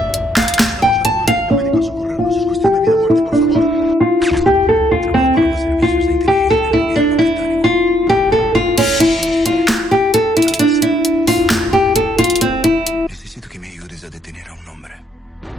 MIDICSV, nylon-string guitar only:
0, 0, Header, 1, 2, 480
1, 0, Start_track
1, 0, Tempo, 454545
1, 1587, Time_signature, 4, 2, 24, 8
1, 13805, End_track
2, 0, Start_track
2, 0, Title_t, "Nylon-string guitar"
2, 0, Program_c, 0, 24
2, 0, Note_on_c, 0, 76, 82
2, 358, Note_off_c, 0, 76, 0
2, 387, Note_on_c, 0, 77, 78
2, 838, Note_off_c, 0, 77, 0
2, 868, Note_on_c, 0, 79, 85
2, 1079, Note_off_c, 0, 79, 0
2, 1107, Note_on_c, 0, 81, 77
2, 1319, Note_off_c, 0, 81, 0
2, 1346, Note_on_c, 0, 77, 87
2, 1559, Note_off_c, 0, 77, 0
2, 1588, Note_on_c, 0, 61, 100
2, 1799, Note_off_c, 0, 61, 0
2, 1826, Note_on_c, 0, 64, 74
2, 2278, Note_off_c, 0, 64, 0
2, 2307, Note_on_c, 0, 65, 76
2, 2758, Note_off_c, 0, 65, 0
2, 2788, Note_on_c, 0, 67, 79
2, 2999, Note_off_c, 0, 67, 0
2, 3028, Note_on_c, 0, 69, 87
2, 3239, Note_off_c, 0, 69, 0
2, 3268, Note_on_c, 0, 64, 77
2, 3480, Note_off_c, 0, 64, 0
2, 3506, Note_on_c, 0, 62, 88
2, 3719, Note_off_c, 0, 62, 0
2, 3748, Note_on_c, 0, 64, 79
2, 4199, Note_off_c, 0, 64, 0
2, 4227, Note_on_c, 0, 65, 79
2, 4679, Note_off_c, 0, 65, 0
2, 4708, Note_on_c, 0, 67, 86
2, 4919, Note_off_c, 0, 67, 0
2, 4948, Note_on_c, 0, 69, 79
2, 5160, Note_off_c, 0, 69, 0
2, 5188, Note_on_c, 0, 65, 81
2, 5399, Note_off_c, 0, 65, 0
2, 5428, Note_on_c, 0, 60, 99
2, 5640, Note_off_c, 0, 60, 0
2, 5669, Note_on_c, 0, 64, 78
2, 6120, Note_off_c, 0, 64, 0
2, 6149, Note_on_c, 0, 65, 70
2, 6599, Note_off_c, 0, 65, 0
2, 6628, Note_on_c, 0, 67, 72
2, 6839, Note_off_c, 0, 67, 0
2, 6868, Note_on_c, 0, 69, 88
2, 7079, Note_off_c, 0, 69, 0
2, 7108, Note_on_c, 0, 64, 86
2, 7319, Note_off_c, 0, 64, 0
2, 7346, Note_on_c, 0, 62, 90
2, 7559, Note_off_c, 0, 62, 0
2, 7587, Note_on_c, 0, 64, 79
2, 8038, Note_off_c, 0, 64, 0
2, 8067, Note_on_c, 0, 65, 79
2, 8518, Note_off_c, 0, 65, 0
2, 8547, Note_on_c, 0, 67, 81
2, 8759, Note_off_c, 0, 67, 0
2, 8786, Note_on_c, 0, 69, 76
2, 8999, Note_off_c, 0, 69, 0
2, 9027, Note_on_c, 0, 65, 81
2, 9239, Note_off_c, 0, 65, 0
2, 9268, Note_on_c, 0, 61, 103
2, 9480, Note_off_c, 0, 61, 0
2, 9506, Note_on_c, 0, 64, 76
2, 9958, Note_off_c, 0, 64, 0
2, 9987, Note_on_c, 0, 65, 74
2, 10438, Note_off_c, 0, 65, 0
2, 10468, Note_on_c, 0, 67, 83
2, 10679, Note_off_c, 0, 67, 0
2, 10708, Note_on_c, 0, 69, 90
2, 10919, Note_off_c, 0, 69, 0
2, 10947, Note_on_c, 0, 64, 78
2, 11159, Note_off_c, 0, 64, 0
2, 11186, Note_on_c, 0, 62, 94
2, 11398, Note_off_c, 0, 62, 0
2, 11427, Note_on_c, 0, 64, 82
2, 11878, Note_off_c, 0, 64, 0
2, 11907, Note_on_c, 0, 65, 79
2, 12358, Note_off_c, 0, 65, 0
2, 12386, Note_on_c, 0, 67, 87
2, 12599, Note_off_c, 0, 67, 0
2, 12626, Note_on_c, 0, 69, 78
2, 12839, Note_off_c, 0, 69, 0
2, 12867, Note_on_c, 0, 65, 83
2, 13079, Note_off_c, 0, 65, 0
2, 13107, Note_on_c, 0, 60, 102
2, 13319, Note_off_c, 0, 60, 0
2, 13348, Note_on_c, 0, 64, 80
2, 13799, Note_off_c, 0, 64, 0
2, 13805, End_track
0, 0, End_of_file